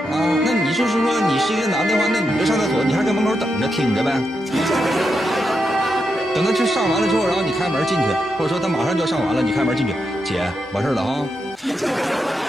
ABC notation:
X:1
M:3/4
L:1/16
Q:1/4=79
K:Eb
V:1 name="Violin"
e4 e8 | g4 g8 | [K:Clyd] e12- | e12 |
g12 |]
V:2 name="Grand piano"
G,, B B, C B, E B A B E B E | E,, B G, A, G, G B A G B G G, | [K:Clyd] E,, c G, A, G, E G F G c G E | C,, c G, A, G, E G F G c G E |
C,, c G, A, G, G c B G c G G, |]
V:3 name="Cello"
E2 F2 G4 F4 | E2 C2 B,4 C2 z2 | [K:Clyd] E2 F2 G4 F4 | E2 F2 G4 E4 |
_E4 D4 C2 B,2 |]